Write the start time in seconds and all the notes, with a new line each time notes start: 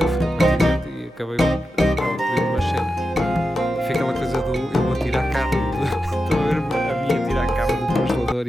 Already playing: B3
0.00 C2 G3 B3 F4, high bongo, low bongo, high conga, claves
0.20 B3 D#4 F4, high conga
0.40 C2 G3 C4 D#4 G4 D#5, low bongo, high conga, claves
0.60 C2 G3 C4 D#4 G4 D#5, low bongo, high conga, claves
1.39 C2 G3 C4 D#4 G4 D#5, low bongo, high conga, claves
1.78 C2 G3 C4 D#4 G4 D#5, low bongo, high conga, claves
1.97 C3 D#3 G3 D4 G4 C6, high bongo, high conga, claves
2.18 G3 G4 C5 A#5, high conga
2.37 C3 D#3 G3 D4 G4, high bongo, high conga, claves
2.57 F2 G#5, high conga
2.77 muted steel-string acoustic guitar stroke, high bongo, high conga
2.97 G#3 C4 F4 C5, high conga
3.16 A#1 C3 F3 G#3 C4 F4 G#4 F5, high bongo, low bongo, high conga, claves
3.36 G#3 C4 F4, high conga
3.55 F3 A#3 C4 F4 F5, high bongo, high conga
3.75 A#3 C4 F4 F5, high bongo, high conga
3.94 F3 A#3 C4 F4 A#4, high bongo, high conga, claves
4.15 F1 C5, high bongo, high conga
4.35 muted steel-string acoustic guitar stroke, high bongo, high conga
4.54 A#1 G#3 C4 F4 G#4, high bongo, high conga, claves
4.74 C2 C3 F3 G#3 C4 F4 C5, high bongo, low bongo, high conga
4.94 G#3 C4 F4 G4
5.13 C3 D#3 G3 D4 G4 G5, high bongo, high conga, claves
5.33 G3 D4 G4 C5 A#5, high conga
5.52 C3 D#3 G3 D4 G4, high bongo, high conga, claves
5.72 F2 G#5, high conga
5.92 muted steel-string acoustic guitar stroke, high bongo, high conga
6.11 G#3 C4 F4 C5, high conga
6.31 A#1 C3 F3 G#3 C4 F4 G#4 G#5, high bongo, low bongo, high conga, claves
6.51 G#3 C4 F4, high conga
6.70 F3 A#3 C4 F4 G5, high bongo, high conga
6.90 A#3 C4 F4 F5, high bongo, high conga
7.09 F3 A#3 C4 F4 A#4, high bongo, high conga, claves
7.28 F1 C5 G#5, high bongo, high conga
7.49 muted steel-string acoustic guitar stroke, high bongo, high conga
7.68 A#1 G#3 C4 F4 G#4, high bongo, high conga, claves
7.88 C2 C3 F3 G#3 C4 F4 C5, high conga
7.95 low bongo
8.08 G#3 C4 F4 G4, low bongo
8.27 C3 D#3 G3 D4 D#6, high bongo, high conga, claves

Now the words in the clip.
fui ao continente e acabei por. Ela pediu-me umas cenas. E foi aquela coisa do eu a tirar carne do. Estão a ver a mim a tirar carne do congelador